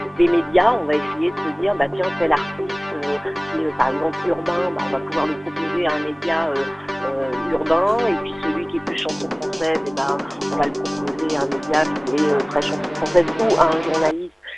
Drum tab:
HH |----------------|----------------|----------------|----------------|
T2 |----------------|----------------|----------------|----------------|
BD |----------------|----------------|----------------|----------------|

HH |----------------|xxoxxxoxxxoxxxox|xxoxxxoxxxoxxxox|xxoxxxoxxxoxxxox|
T2 |----------------|----o--------o-o|----o--------o-o|----o--------o-o|
BD |----------------|o---o---o---o---|o---o---o---o---|o---o---o---o---|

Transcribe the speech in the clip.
médias, on va essayer de se dire, bah tiens, tel artiste qui est par exemple urbain, bah, on va pouvoir le proposer à un média urbain, et puis celui qui est plus chanson française, et bah, on va le proposer à un média qui est très chanson française ou à un journaliste